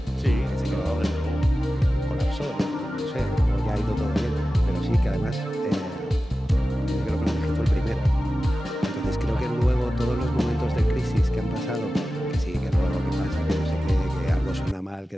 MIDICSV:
0, 0, Header, 1, 5, 480
1, 0, Start_track
1, 0, Tempo, 779221
1, 160, Time_signature, 4, 2, 24, 8
1, 9066, End_track
2, 0, Start_track
2, 0, Title_t, "Ambient pad"
2, 0, Program_c, 0, 92
2, 5916, Note_on_c, 0, 53, 82
2, 5918, Note_on_c, 0, 60, 73
2, 5918, Note_on_c, 0, 69, 88
2, 5920, Note_on_c, 0, 62, 74
2, 5921, Note_on_c, 0, 58, 72
2, 7582, Note_off_c, 0, 53, 0
2, 7582, Note_off_c, 0, 69, 0
2, 7583, Note_off_c, 0, 60, 0
2, 7600, Note_on_c, 0, 51, 88
2, 7600, Note_on_c, 0, 60, 81
2, 7602, Note_on_c, 0, 67, 92
2, 8536, Note_off_c, 0, 62, 0
2, 9066, Note_off_c, 0, 51, 0
2, 9066, Note_off_c, 0, 58, 0
2, 9066, Note_off_c, 0, 60, 0
2, 9066, Note_off_c, 0, 67, 0
2, 9066, End_track
3, 0, Start_track
3, 0, Title_t, "Analog polysynth"
3, 0, Program_c, 1, 90
3, 41, Control_c, 1, 64, 127
3, 148, Note_on_c, 1, 51, 79
3, 153, Note_on_c, 1, 60, 71
3, 160, Note_on_c, 1, 62, 73
3, 167, Note_on_c, 1, 70, 88
3, 1327, Note_off_c, 1, 51, 0
3, 1329, Note_off_c, 1, 60, 0
3, 1333, Note_off_c, 1, 62, 0
3, 1337, Note_off_c, 1, 70, 0
3, 1351, Note_on_c, 1, 51, 82
3, 1357, Note_on_c, 1, 60, 81
3, 1362, Note_on_c, 1, 62, 83
3, 1369, Note_on_c, 1, 70, 94
3, 2048, Note_off_c, 1, 51, 0
3, 2051, Note_off_c, 1, 60, 0
3, 2054, Note_off_c, 1, 62, 0
3, 2058, Note_off_c, 1, 70, 0
3, 2072, Note_on_c, 1, 50, 83
3, 2078, Note_on_c, 1, 58, 76
3, 2084, Note_on_c, 1, 60, 75
3, 2088, Control_c, 1, 64, 0
3, 2090, Note_on_c, 1, 69, 89
3, 2184, Control_c, 1, 64, 127
3, 3249, Note_off_c, 1, 50, 0
3, 3252, Note_off_c, 1, 58, 0
3, 3255, Note_off_c, 1, 60, 0
3, 3258, Note_off_c, 1, 69, 0
3, 3276, Note_on_c, 1, 50, 90
3, 3280, Note_on_c, 1, 58, 75
3, 3281, Note_on_c, 1, 60, 76
3, 3285, Note_on_c, 1, 69, 98
3, 3744, Note_off_c, 1, 50, 0
3, 3746, Note_off_c, 1, 58, 0
3, 3747, Note_off_c, 1, 60, 0
3, 3749, Note_off_c, 1, 69, 0
3, 3770, Control_c, 1, 64, 0
3, 3878, Control_c, 1, 64, 127
3, 3992, Note_on_c, 1, 51, 81
3, 3998, Note_on_c, 1, 60, 72
3, 4003, Note_on_c, 1, 62, 74
3, 4011, Note_on_c, 1, 70, 87
3, 5169, Note_off_c, 1, 51, 0
3, 5172, Note_off_c, 1, 60, 0
3, 5174, Note_off_c, 1, 62, 0
3, 5178, Note_off_c, 1, 70, 0
3, 5192, Note_on_c, 1, 51, 91
3, 5198, Note_on_c, 1, 60, 81
3, 5203, Note_on_c, 1, 62, 83
3, 5211, Note_on_c, 1, 70, 96
3, 5889, Note_off_c, 1, 51, 0
3, 5892, Note_off_c, 1, 60, 0
3, 5894, Note_off_c, 1, 62, 0
3, 5898, Note_off_c, 1, 70, 0
3, 5913, Note_on_c, 1, 50, 77
3, 5919, Note_on_c, 1, 58, 73
3, 5926, Note_on_c, 1, 60, 72
3, 5928, Control_c, 1, 64, 0
3, 5931, Note_on_c, 1, 69, 87
3, 6045, Control_c, 1, 64, 127
3, 7089, Note_off_c, 1, 50, 0
3, 7092, Note_off_c, 1, 58, 0
3, 7096, Note_off_c, 1, 60, 0
3, 7098, Note_off_c, 1, 69, 0
3, 7117, Note_on_c, 1, 50, 88
3, 7120, Note_on_c, 1, 58, 82
3, 7123, Note_on_c, 1, 60, 82
3, 7125, Note_on_c, 1, 69, 96
3, 7585, Note_off_c, 1, 50, 0
3, 7586, Note_off_c, 1, 58, 0
3, 7588, Note_off_c, 1, 60, 0
3, 7589, Note_off_c, 1, 69, 0
3, 7609, Control_c, 1, 64, 0
3, 7734, Control_c, 1, 64, 127
3, 7832, Note_on_c, 1, 51, 83
3, 7838, Note_on_c, 1, 60, 73
3, 7846, Note_on_c, 1, 62, 78
3, 7852, Note_on_c, 1, 70, 85
3, 9009, Note_off_c, 1, 51, 0
3, 9012, Note_off_c, 1, 60, 0
3, 9016, Note_off_c, 1, 62, 0
3, 9019, Note_off_c, 1, 70, 0
3, 9030, Note_on_c, 1, 51, 92
3, 9038, Note_on_c, 1, 60, 77
3, 9042, Note_on_c, 1, 62, 81
3, 9066, Note_off_c, 1, 51, 0
3, 9066, Note_off_c, 1, 60, 0
3, 9066, Note_off_c, 1, 62, 0
3, 9066, End_track
4, 0, Start_track
4, 0, Title_t, "Fingered electric bass"
4, 0, Program_c, 2, 33
4, 44, Note_on_c, 2, 36, 94
4, 140, Note_off_c, 2, 36, 0
4, 160, Note_on_c, 2, 36, 93
4, 492, Note_off_c, 2, 36, 0
4, 525, Note_on_c, 2, 39, 95
4, 880, Note_off_c, 2, 39, 0
4, 880, Note_on_c, 2, 36, 88
4, 1330, Note_off_c, 2, 36, 0
4, 1965, Note_on_c, 2, 31, 102
4, 2061, Note_off_c, 2, 31, 0
4, 2081, Note_on_c, 2, 34, 98
4, 2413, Note_off_c, 2, 34, 0
4, 2445, Note_on_c, 2, 38, 94
4, 2801, Note_off_c, 2, 38, 0
4, 2801, Note_on_c, 2, 34, 84
4, 3251, Note_off_c, 2, 34, 0
4, 3887, Note_on_c, 2, 36, 94
4, 3982, Note_off_c, 2, 36, 0
4, 4002, Note_on_c, 2, 36, 98
4, 4333, Note_off_c, 2, 36, 0
4, 4366, Note_on_c, 2, 39, 96
4, 4721, Note_off_c, 2, 39, 0
4, 4721, Note_on_c, 2, 36, 90
4, 5170, Note_off_c, 2, 36, 0
4, 5567, Note_on_c, 2, 31, 97
4, 5681, Note_off_c, 2, 31, 0
4, 5681, Note_on_c, 2, 36, 90
4, 5785, Note_off_c, 2, 36, 0
4, 5922, Note_on_c, 2, 34, 96
4, 6253, Note_off_c, 2, 34, 0
4, 6287, Note_on_c, 2, 38, 93
4, 6642, Note_off_c, 2, 38, 0
4, 6642, Note_on_c, 2, 34, 85
4, 7091, Note_off_c, 2, 34, 0
4, 7727, Note_on_c, 2, 36, 100
4, 7822, Note_off_c, 2, 36, 0
4, 7841, Note_on_c, 2, 36, 100
4, 8173, Note_off_c, 2, 36, 0
4, 8207, Note_on_c, 2, 39, 95
4, 8560, Note_off_c, 2, 39, 0
4, 8560, Note_on_c, 2, 36, 86
4, 9010, Note_off_c, 2, 36, 0
4, 9066, End_track
5, 0, Start_track
5, 0, Title_t, "Drums"
5, 42, Note_on_c, 9, 42, 62
5, 103, Note_off_c, 9, 42, 0
5, 160, Note_on_c, 9, 36, 124
5, 163, Note_on_c, 9, 42, 66
5, 221, Note_off_c, 9, 36, 0
5, 224, Note_off_c, 9, 42, 0
5, 289, Note_on_c, 9, 42, 45
5, 350, Note_off_c, 9, 42, 0
5, 401, Note_on_c, 9, 42, 98
5, 463, Note_off_c, 9, 42, 0
5, 527, Note_on_c, 9, 42, 65
5, 589, Note_off_c, 9, 42, 0
5, 639, Note_on_c, 9, 42, 74
5, 640, Note_on_c, 9, 38, 115
5, 701, Note_off_c, 9, 38, 0
5, 701, Note_off_c, 9, 42, 0
5, 764, Note_on_c, 9, 42, 50
5, 825, Note_off_c, 9, 42, 0
5, 880, Note_on_c, 9, 36, 104
5, 880, Note_on_c, 9, 42, 110
5, 941, Note_off_c, 9, 42, 0
5, 942, Note_off_c, 9, 36, 0
5, 1005, Note_on_c, 9, 42, 72
5, 1066, Note_off_c, 9, 42, 0
5, 1120, Note_on_c, 9, 36, 127
5, 1120, Note_on_c, 9, 42, 74
5, 1182, Note_off_c, 9, 36, 0
5, 1182, Note_off_c, 9, 42, 0
5, 1246, Note_on_c, 9, 42, 44
5, 1307, Note_off_c, 9, 42, 0
5, 1356, Note_on_c, 9, 42, 108
5, 1361, Note_on_c, 9, 36, 65
5, 1417, Note_off_c, 9, 42, 0
5, 1422, Note_off_c, 9, 36, 0
5, 1487, Note_on_c, 9, 38, 40
5, 1487, Note_on_c, 9, 42, 61
5, 1549, Note_off_c, 9, 38, 0
5, 1549, Note_off_c, 9, 42, 0
5, 1598, Note_on_c, 9, 38, 127
5, 1598, Note_on_c, 9, 42, 59
5, 1660, Note_off_c, 9, 38, 0
5, 1660, Note_off_c, 9, 42, 0
5, 1717, Note_on_c, 9, 42, 49
5, 1779, Note_off_c, 9, 42, 0
5, 1838, Note_on_c, 9, 42, 97
5, 1900, Note_off_c, 9, 42, 0
5, 1963, Note_on_c, 9, 42, 69
5, 2025, Note_off_c, 9, 42, 0
5, 2078, Note_on_c, 9, 42, 64
5, 2081, Note_on_c, 9, 36, 127
5, 2140, Note_off_c, 9, 42, 0
5, 2143, Note_off_c, 9, 36, 0
5, 2206, Note_on_c, 9, 42, 43
5, 2267, Note_off_c, 9, 42, 0
5, 2318, Note_on_c, 9, 42, 100
5, 2380, Note_off_c, 9, 42, 0
5, 2446, Note_on_c, 9, 42, 66
5, 2508, Note_off_c, 9, 42, 0
5, 2562, Note_on_c, 9, 38, 121
5, 2562, Note_on_c, 9, 42, 64
5, 2624, Note_off_c, 9, 38, 0
5, 2624, Note_off_c, 9, 42, 0
5, 2687, Note_on_c, 9, 42, 52
5, 2748, Note_off_c, 9, 42, 0
5, 2800, Note_on_c, 9, 42, 99
5, 2801, Note_on_c, 9, 36, 105
5, 2862, Note_off_c, 9, 42, 0
5, 2863, Note_off_c, 9, 36, 0
5, 2926, Note_on_c, 9, 42, 67
5, 2988, Note_off_c, 9, 42, 0
5, 3041, Note_on_c, 9, 36, 126
5, 3041, Note_on_c, 9, 42, 70
5, 3103, Note_off_c, 9, 36, 0
5, 3103, Note_off_c, 9, 42, 0
5, 3162, Note_on_c, 9, 42, 47
5, 3224, Note_off_c, 9, 42, 0
5, 3279, Note_on_c, 9, 42, 95
5, 3341, Note_off_c, 9, 42, 0
5, 3407, Note_on_c, 9, 42, 65
5, 3469, Note_off_c, 9, 42, 0
5, 3519, Note_on_c, 9, 42, 66
5, 3522, Note_on_c, 9, 38, 123
5, 3581, Note_off_c, 9, 42, 0
5, 3583, Note_off_c, 9, 38, 0
5, 3644, Note_on_c, 9, 42, 42
5, 3706, Note_off_c, 9, 42, 0
5, 3761, Note_on_c, 9, 36, 65
5, 3762, Note_on_c, 9, 42, 109
5, 3823, Note_off_c, 9, 36, 0
5, 3823, Note_off_c, 9, 42, 0
5, 3882, Note_on_c, 9, 42, 58
5, 3944, Note_off_c, 9, 42, 0
5, 3996, Note_on_c, 9, 42, 71
5, 4001, Note_on_c, 9, 36, 119
5, 4058, Note_off_c, 9, 42, 0
5, 4063, Note_off_c, 9, 36, 0
5, 4127, Note_on_c, 9, 42, 46
5, 4189, Note_off_c, 9, 42, 0
5, 4236, Note_on_c, 9, 42, 91
5, 4298, Note_off_c, 9, 42, 0
5, 4364, Note_on_c, 9, 42, 67
5, 4426, Note_off_c, 9, 42, 0
5, 4476, Note_on_c, 9, 38, 121
5, 4479, Note_on_c, 9, 42, 62
5, 4538, Note_off_c, 9, 38, 0
5, 4540, Note_off_c, 9, 42, 0
5, 4604, Note_on_c, 9, 42, 50
5, 4666, Note_off_c, 9, 42, 0
5, 4720, Note_on_c, 9, 42, 103
5, 4721, Note_on_c, 9, 36, 102
5, 4781, Note_off_c, 9, 42, 0
5, 4783, Note_off_c, 9, 36, 0
5, 4845, Note_on_c, 9, 42, 73
5, 4907, Note_off_c, 9, 42, 0
5, 4961, Note_on_c, 9, 42, 70
5, 4962, Note_on_c, 9, 36, 127
5, 5023, Note_off_c, 9, 36, 0
5, 5023, Note_off_c, 9, 42, 0
5, 5083, Note_on_c, 9, 42, 45
5, 5145, Note_off_c, 9, 42, 0
5, 5194, Note_on_c, 9, 42, 100
5, 5202, Note_on_c, 9, 36, 71
5, 5255, Note_off_c, 9, 42, 0
5, 5264, Note_off_c, 9, 36, 0
5, 5328, Note_on_c, 9, 38, 41
5, 5330, Note_on_c, 9, 42, 67
5, 5390, Note_off_c, 9, 38, 0
5, 5391, Note_off_c, 9, 42, 0
5, 5438, Note_on_c, 9, 38, 119
5, 5440, Note_on_c, 9, 42, 60
5, 5500, Note_off_c, 9, 38, 0
5, 5501, Note_off_c, 9, 42, 0
5, 5569, Note_on_c, 9, 42, 46
5, 5631, Note_off_c, 9, 42, 0
5, 5676, Note_on_c, 9, 42, 90
5, 5738, Note_off_c, 9, 42, 0
5, 5807, Note_on_c, 9, 42, 60
5, 5869, Note_off_c, 9, 42, 0
5, 5922, Note_on_c, 9, 36, 120
5, 5922, Note_on_c, 9, 42, 64
5, 5984, Note_off_c, 9, 36, 0
5, 5984, Note_off_c, 9, 42, 0
5, 6045, Note_on_c, 9, 42, 43
5, 6106, Note_off_c, 9, 42, 0
5, 6161, Note_on_c, 9, 42, 94
5, 6223, Note_off_c, 9, 42, 0
5, 6291, Note_on_c, 9, 42, 58
5, 6352, Note_off_c, 9, 42, 0
5, 6399, Note_on_c, 9, 38, 126
5, 6400, Note_on_c, 9, 42, 65
5, 6460, Note_off_c, 9, 38, 0
5, 6462, Note_off_c, 9, 42, 0
5, 6521, Note_on_c, 9, 42, 46
5, 6583, Note_off_c, 9, 42, 0
5, 6642, Note_on_c, 9, 36, 104
5, 6643, Note_on_c, 9, 42, 94
5, 6703, Note_off_c, 9, 36, 0
5, 6705, Note_off_c, 9, 42, 0
5, 6768, Note_on_c, 9, 42, 69
5, 6830, Note_off_c, 9, 42, 0
5, 6877, Note_on_c, 9, 42, 70
5, 6882, Note_on_c, 9, 36, 120
5, 6938, Note_off_c, 9, 42, 0
5, 6943, Note_off_c, 9, 36, 0
5, 7007, Note_on_c, 9, 42, 43
5, 7069, Note_off_c, 9, 42, 0
5, 7122, Note_on_c, 9, 42, 87
5, 7184, Note_off_c, 9, 42, 0
5, 7245, Note_on_c, 9, 42, 60
5, 7306, Note_off_c, 9, 42, 0
5, 7360, Note_on_c, 9, 42, 56
5, 7364, Note_on_c, 9, 38, 115
5, 7422, Note_off_c, 9, 42, 0
5, 7425, Note_off_c, 9, 38, 0
5, 7483, Note_on_c, 9, 42, 44
5, 7544, Note_off_c, 9, 42, 0
5, 7596, Note_on_c, 9, 42, 90
5, 7601, Note_on_c, 9, 36, 65
5, 7658, Note_off_c, 9, 42, 0
5, 7663, Note_off_c, 9, 36, 0
5, 7728, Note_on_c, 9, 42, 65
5, 7789, Note_off_c, 9, 42, 0
5, 7837, Note_on_c, 9, 42, 60
5, 7841, Note_on_c, 9, 36, 117
5, 7899, Note_off_c, 9, 42, 0
5, 7902, Note_off_c, 9, 36, 0
5, 7966, Note_on_c, 9, 42, 42
5, 8028, Note_off_c, 9, 42, 0
5, 8083, Note_on_c, 9, 42, 94
5, 8144, Note_off_c, 9, 42, 0
5, 8207, Note_on_c, 9, 42, 70
5, 8269, Note_off_c, 9, 42, 0
5, 8316, Note_on_c, 9, 38, 115
5, 8317, Note_on_c, 9, 42, 73
5, 8378, Note_off_c, 9, 38, 0
5, 8379, Note_off_c, 9, 42, 0
5, 8442, Note_on_c, 9, 42, 43
5, 8503, Note_off_c, 9, 42, 0
5, 8555, Note_on_c, 9, 42, 97
5, 8561, Note_on_c, 9, 36, 96
5, 8617, Note_off_c, 9, 42, 0
5, 8622, Note_off_c, 9, 36, 0
5, 8686, Note_on_c, 9, 42, 65
5, 8748, Note_off_c, 9, 42, 0
5, 8797, Note_on_c, 9, 42, 70
5, 8801, Note_on_c, 9, 36, 110
5, 8859, Note_off_c, 9, 42, 0
5, 8863, Note_off_c, 9, 36, 0
5, 8925, Note_on_c, 9, 42, 47
5, 8986, Note_off_c, 9, 42, 0
5, 9036, Note_on_c, 9, 42, 92
5, 9040, Note_on_c, 9, 36, 65
5, 9066, Note_off_c, 9, 36, 0
5, 9066, Note_off_c, 9, 42, 0
5, 9066, End_track
0, 0, End_of_file